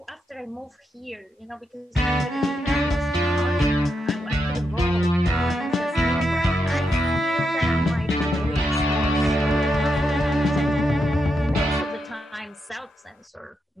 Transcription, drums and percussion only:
1.96 kick, closed hi-hat
2.20 snare, closed hi-hat
2.43 snare, closed hi-hat
2.67 kick, snare, closed hi-hat
2.90 kick, snare, closed hi-hat
3.14 closed hi-hat
3.38 closed hi-hat
3.61 kick, closed hi-hat
3.85 closed hi-hat
4.09 snare, closed hi-hat
4.32 kick, closed hi-hat
4.55 closed hi-hat
4.79 kick, closed hi-hat
5.03 snare, closed hi-hat
5.26 kick, closed hi-hat
5.50 snare, closed hi-hat
5.73 snare, closed hi-hat
5.97 kick, snare, closed hi-hat
6.21 closed hi-hat
6.44 kick, closed hi-hat
6.67 closed hi-hat
6.92 kick, closed hi-hat
7.16 high tom
7.39 high tom
7.62 mid tom
7.86 snare
7.97 mid tom
8.09 snare
8.21 snare
8.33 snare
8.44 floor tom
8.55 kick, crash
8.80 kick, crash
8.92 crash
9.03 kick, crash
9.15 crash
9.27 kick, crash
9.40 crash
9.51 kick, crash
9.62 crash
9.74 kick, crash
9.86 crash
9.97 kick, crash
10.09 crash
10.20 kick, crash
10.32 crash
10.45 snare
10.56 snare
10.68 high tom
10.78 high tom
10.90 mid tom
11.02 mid tom
11.13 mid tom
11.26 mid tom
11.37 floor tom
11.49 floor tom
11.56 kick, snare, crash

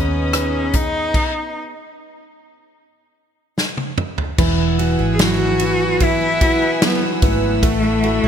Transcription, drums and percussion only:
0.33 cross-stick, closed hi-hat
0.73 kick, closed hi-hat
1.14 kick, crash
3.58 snare
3.77 high tom
3.98 mid tom
4.18 floor tom
4.38 kick, crash
4.79 ride
5.19 snare, ride
5.59 ride
6.00 kick, ride
6.41 kick, ride
6.82 snare, ride
7.22 kick, ride
7.63 kick, ride
8.04 ride

